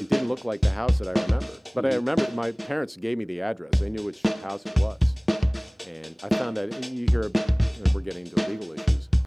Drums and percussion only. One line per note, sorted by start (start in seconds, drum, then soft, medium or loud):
0.00 closed hi-hat medium
0.12 snare loud
0.27 closed hi-hat soft
0.37 closed hi-hat medium
0.52 closed hi-hat soft
0.63 kick medium
0.63 closed hi-hat loud
0.89 kick loud
0.89 closed hi-hat medium
1.03 closed hi-hat medium
1.16 snare loud
1.29 kick loud
1.29 closed hi-hat soft
1.40 snare soft
1.40 open hi-hat medium
1.54 closed hi-hat medium
1.65 closed hi-hat loud
1.91 closed hi-hat medium
2.06 closed hi-hat soft
2.17 snare loud
2.33 closed hi-hat soft
2.43 closed hi-hat medium
2.59 snare soft
2.59 closed hi-hat soft
3.73 kick loud
3.73 closed hi-hat medium
3.97 closed hi-hat medium
4.13 closed hi-hat medium
4.25 snare loud
4.39 closed hi-hat soft
4.49 closed hi-hat medium
4.65 snare soft
4.65 closed hi-hat soft
4.76 kick loud
4.76 closed hi-hat loud
4.90 closed hi-hat soft
5.01 kick medium
5.01 closed hi-hat medium
5.16 closed hi-hat medium
5.28 snare loud
5.43 kick loud
5.54 snare soft
5.54 open hi-hat medium
5.68 closed hi-hat medium
5.79 closed hi-hat loud
5.94 closed hi-hat soft
6.04 closed hi-hat medium
6.19 closed hi-hat medium
6.31 snare loud
6.55 closed hi-hat medium
6.71 snare soft
6.71 closed hi-hat soft
6.82 closed hi-hat loud
6.96 closed hi-hat soft
7.08 kick loud
7.08 closed hi-hat medium
7.22 closed hi-hat medium
7.35 snare loud
7.49 kick loud
7.60 kick medium
7.60 snare soft
7.60 open hi-hat medium
7.74 closed hi-hat medium
7.86 kick loud
7.86 closed hi-hat loud
8.11 closed hi-hat medium
8.25 closed hi-hat medium
8.37 snare loud
8.61 closed hi-hat medium
8.77 snare soft
8.77 closed hi-hat medium
8.88 kick loud
8.88 closed hi-hat loud
9.13 kick loud
9.13 closed hi-hat medium